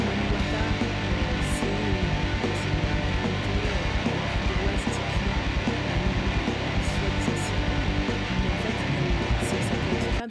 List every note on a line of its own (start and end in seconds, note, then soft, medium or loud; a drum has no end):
0.00 0.15 C1 medium
0.00 0.08 C2 medium
0.00 0.08 G2 medium
0.08 0.16 C2 medium
0.08 0.15 G2 medium
0.16 0.24 C2 medium
0.16 0.22 G2 medium
0.20 0.35 C1 loud
0.20 0.30 G2 medium
0.25 0.32 C2 medium
0.30 0.39 C2 medium
0.30 0.40 G2 medium
0.30 kick medium
0.39 0.56 G1 loud
0.39 0.46 G2 medium
0.39 0.48 D3 loud
0.39 kick loud
0.39 china medium
0.39 crash loud
0.47 0.54 G2 medium
0.47 0.56 D3 medium
0.47 kick medium
0.54 0.62 G2 medium
0.54 0.63 D3 medium
0.60 0.76 G1 medium
0.60 0.70 G2 medium
0.60 0.71 D3 medium
0.60 kick medium
0.70 0.77 G2 medium
0.70 0.79 D3 medium
0.70 kick medium
0.77 0.85 G2 medium
0.77 0.87 D3 medium
0.77 snare loud
0.77 china medium
0.82 0.97 G1 medium
0.82 0.92 G2 medium
0.87 0.94 D3 medium
0.93 1.00 G2 medium
0.93 1.02 D3 medium
1.01 1.17 G1 medium
1.01 1.08 G2 medium
1.01 1.09 D3 medium
1.08 1.16 G2 medium
1.08 1.17 D3 medium
1.08 kick medium
1.16 1.23 G2 medium
1.16 1.25 D3 medium
1.21 1.52 G1 loud
1.21 1.30 G2 medium
1.21 kick loud
1.21 china medium
1.26 1.32 D3 medium
1.31 1.38 G2 medium
1.31 1.40 D3 medium
1.31 kick medium
1.39 1.47 G2 medium
1.39 1.48 D3 medium
1.39 kick medium
1.47 1.55 G2 medium
1.47 1.54 D3 medium
1.52 1.61 G2 medium
1.52 1.62 D3 medium
1.52 kick medium
1.62 1.77 G1 medium
1.62 1.69 G2 medium
1.62 1.70 D3 medium
1.62 snare loud
1.62 china medium
1.70 1.77 G2 medium
1.70 1.78 D3 medium
1.77 1.85 G2 medium
1.77 1.86 D3 medium
1.82 1.97 G1 medium
1.82 1.93 G2 medium
1.82 1.93 D3 medium
1.92 2.01 G2 medium
1.92 2.01 D3 medium
1.92 kick medium
2.02 2.18 G1 loud
2.02 2.09 G2 medium
2.02 2.10 D3 medium
2.02 kick loud
2.02 china medium
2.09 2.17 G2 medium
2.09 2.17 D3 medium
2.09 kick medium
2.17 2.25 G2 medium
2.17 2.24 D3 medium
2.23 2.38 G1 loud
2.23 2.33 G2 medium
2.23 2.32 D3 medium
2.23 kick medium
2.33 2.40 G2 medium
2.33 2.40 D3 medium
2.33 kick medium
2.40 2.48 G2 medium
2.40 2.48 D3 medium
2.40 snare loud
2.40 china medium
2.45 2.59 G1 medium
2.45 2.56 G2 medium
2.49 2.56 D3 medium
2.56 2.63 G2 medium
2.56 2.64 D3 medium
2.63 2.78 G1 medium
2.63 2.70 G2 medium
2.63 2.72 D3 medium
2.70 2.78 G2 medium
2.70 2.79 D3 medium
2.70 kick medium
2.79 2.86 G2 medium
2.79 2.86 D3 medium
2.84 2.99 G1 loud
2.84 2.94 G2 medium
2.84 2.94 D3 medium
2.84 kick loud
2.84 china medium
2.94 3.02 G2 medium
2.94 3.01 D3 medium
2.94 kick medium
3.02 3.19 G1 medium
3.02 3.10 G2 medium
3.02 3.09 D3 medium
3.02 kick medium
3.10 3.17 G2 medium
3.10 3.18 D3 medium
3.10 kick medium
3.17 3.25 G2 medium
3.17 3.26 D3 medium
3.24 3.39 G1 medium
3.24 3.33 G2 medium
3.24 3.32 D3 medium
3.24 snare loud
3.24 china medium
3.33 3.40 G2 medium
3.33 3.41 D3 medium
3.41 3.48 G2 medium
3.41 3.48 D3 medium
3.45 3.60 G1 loud
3.45 3.56 G2 medium
3.45 3.56 D3 medium
3.55 3.64 G2 medium
3.55 3.65 D3 medium
3.55 kick loud
3.64 3.80 C1 loud
3.64 3.72 C2 medium
3.64 3.73 G2 loud
3.64 kick loud
3.64 crash loud
3.64 china medium
3.72 3.79 C2 medium
3.72 3.81 G2 medium
3.72 kick medium
3.80 3.87 C2 medium
3.80 3.88 G2 medium
3.85 4.00 C1 medium
3.85 3.94 C2 medium
3.85 3.96 G2 medium
3.85 kick medium
3.95 4.02 C2 medium
3.95 4.04 G2 medium
3.95 kick medium
4.03 4.20 C1 loud
4.03 4.09 C2 medium
4.03 4.12 G2 medium
4.03 snare loud
4.03 china medium
4.10 4.17 C2 medium
4.10 4.18 G2 loud
4.17 4.25 C2 medium
4.17 4.26 G2 medium
4.25 4.40 C1 medium
4.25 4.33 C2 medium
4.25 4.34 G2 loud
4.33 4.41 C2 medium
4.33 4.41 G2 medium
4.33 kick medium
4.41 4.48 C2 medium
4.41 4.49 G2 medium
4.46 4.76 C1 loud
4.46 4.56 C2 medium
4.46 4.57 G2 medium
4.46 kick loud
4.46 china medium
4.56 4.63 C2 medium
4.56 4.64 G2 medium
4.56 kick loud
4.64 4.71 C2 medium
4.64 4.71 G2 medium
4.64 kick medium
4.71 4.78 C2 medium
4.71 4.79 G2 medium
4.76 4.86 C2 medium
4.76 kick medium
4.80 4.86 G2 medium
4.86 5.01 C1 medium
4.86 4.94 C2 medium
4.86 4.94 G2 medium
4.86 snare loud
4.86 china medium
4.94 5.01 C2 medium
4.94 5.02 G2 medium
5.01 5.09 C2 medium
5.01 5.11 G2 medium
5.06 5.21 C1 loud
5.06 5.17 C2 medium
5.11 5.18 G2 medium
5.16 5.25 C2 medium
5.16 5.26 G2 medium
5.16 kick medium
5.26 5.42 C1 medium
5.26 5.33 C2 medium
5.26 5.34 G2 medium
5.26 kick loud
5.26 china medium
5.33 5.41 C2 medium
5.33 5.42 G2 medium
5.33 kick medium
5.41 5.49 C2 medium
5.41 5.49 G2 medium
5.46 5.62 C1 loud
5.46 5.56 C2 medium
5.46 5.56 G2 medium
5.46 kick medium
5.56 5.63 C2 medium
5.56 5.64 G2 medium
5.56 kick medium
5.64 5.82 C1 loud
5.64 5.71 C2 medium
5.64 5.72 G2 medium
5.64 snare loud
5.64 china medium
5.71 5.79 C2 medium
5.71 5.79 G2 medium
5.79 5.86 C2 medium
5.79 5.87 G2 medium
5.86 6.02 C1 medium
5.86 5.95 C2 medium
5.86 5.93 G2 medium
5.94 6.02 C2 medium
5.94 6.01 G2 medium
5.94 kick medium
6.02 6.10 C2 medium
6.02 6.09 G2 medium
6.02 china medium
6.06 6.22 C1 medium
6.06 6.16 G2 medium
6.06 kick loud
6.11 6.19 C2 medium
6.16 6.25 C2 medium
6.16 6.24 G2 medium
6.16 kick medium
6.25 6.42 C1 loud
6.25 6.33 C2 medium
6.25 6.30 G2 medium
6.25 kick medium
6.30 6.41 C2 medium
6.30 6.38 G2 medium
6.37 6.47 G2 medium
6.37 kick loud
6.42 6.49 C2 medium
6.47 6.62 C1 medium
6.47 6.56 C2 medium
6.47 6.54 G2 medium
6.47 snare loud
6.47 china medium
6.54 6.63 C2 medium
6.54 6.62 G2 medium
6.63 6.82 C1 loud
6.63 6.72 C2 medium
6.63 6.69 G2 medium
6.70 6.79 C2 medium
6.70 6.77 G2 medium
6.77 6.86 C2 medium
6.77 6.85 G2 medium
6.77 kick medium
6.86 7.03 G1 loud
6.86 6.94 G2 medium
6.86 6.94 D3 loud
6.86 kick loud
6.86 china medium
6.86 crash loud
6.94 7.01 G2 medium
6.94 7.02 D3 medium
6.94 kick medium
7.01 7.08 G2 medium
7.01 7.09 D3 medium
7.07 7.23 G1 medium
7.07 7.16 G2 medium
7.07 7.17 D3 medium
7.07 kick medium
7.17 7.24 G2 medium
7.17 7.25 D3 medium
7.17 kick medium
7.25 7.43 G1 medium
7.25 7.32 G2 medium
7.25 7.33 D3 medium
7.25 snare loud
7.25 china medium
7.32 7.40 G2 medium
7.32 7.41 D3 medium
7.40 7.47 G2 medium
7.40 7.49 D3 medium
7.48 7.64 G1 medium
7.48 7.56 G2 medium
7.48 7.56 D3 medium
7.56 7.63 G2 medium
7.56 7.65 D3 medium
7.56 kick medium
7.63 7.71 G2 medium
7.63 7.71 D3 medium
7.68 7.99 G1 loud
7.68 7.78 G2 medium
7.68 7.79 D3 medium
7.68 kick loud
7.68 china medium
7.78 7.86 G2 medium
7.78 7.87 D3 medium
7.78 kick medium
7.87 7.93 G2 medium
7.87 7.94 D3 medium
7.87 kick medium
7.94 8.01 G2 medium
7.94 8.02 D3 medium
7.98 8.09 G2 medium
7.98 kick medium
8.03 8.10 D3 medium
8.08 8.24 G1 medium
8.08 8.17 G2 medium
8.08 8.17 D3 medium
8.08 snare loud
8.08 china medium
8.17 8.24 G2 medium
8.17 8.25 D3 medium
8.25 8.32 G2 medium
8.25 8.33 D3 medium
8.30 8.45 B1 loud
8.30 8.40 G2 medium
8.30 8.41 D3 medium
8.39 8.48 G2 medium
8.39 8.49 D3 medium
8.39 kick medium
8.48 8.64 C1 medium
8.48 8.55 C2 medium
8.48 8.57 G2 loud
8.48 kick loud
8.48 high tom medium
8.56 8.62 C2 medium
8.56 8.64 G2 medium
8.56 snare medium
8.63 8.70 C2 medium
8.63 8.72 G2 medium
8.69 8.85 C1 medium
8.69 8.78 C2 medium
8.69 8.80 G2 medium
8.69 snare medium
8.79 8.86 C2 medium
8.79 8.86 G2 medium
8.79 high tom medium
8.86 9.05 C1 medium
8.86 8.94 C2 medium
8.86 8.94 G2 medium
8.86 mid tom medium
8.94 9.02 C2 medium
8.94 9.03 G2 medium
9.00 9.09 C2 medium
9.00 9.11 G2 medium
9.00 mid tom medium
9.10 9.26 C1 medium
9.10 9.17 C2 medium
9.10 9.18 G2 medium
9.10 kick medium
9.17 9.25 C2 medium
9.17 9.25 G2 medium
9.17 snare medium
9.25 9.32 C2 medium
9.25 9.33 G2 medium
9.30 9.46 C1 medium
9.30 9.39 C2 medium
9.30 9.42 G2 medium
9.30 kick loud
9.30 mid tom loud
9.39 9.47 C2 medium
9.39 9.48 G2 medium
9.39 snare medium
9.48 9.65 C1 medium
9.48 9.55 C2 medium
9.48 9.55 G2 medium
9.52 9.63 C2 medium
9.52 9.63 G2 medium
9.52 snare loud
9.62 9.71 C2 medium
9.62 9.72 G2 medium
9.62 mid tom medium
9.70 9.86 C1 loud
9.70 9.77 C2 medium
9.70 9.79 G2 medium
9.70 snare loud
9.78 9.85 C2 medium
9.78 9.87 G2 medium
9.78 floor tom loud
9.86 9.94 C2 medium
9.86 9.93 G2 medium
9.91 10.06 C1 medium
9.91 10.00 C2 medium
9.91 10.01 G2 medium
9.91 snare loud
10.00 10.08 C2 medium
10.00 10.10 G2 medium
10.00 snare loud
10.10 10.21 C1 medium
10.10 10.20 C2 medium
10.10 10.20 G2 loud
10.10 kick loud
10.10 crash loud
10.10 china medium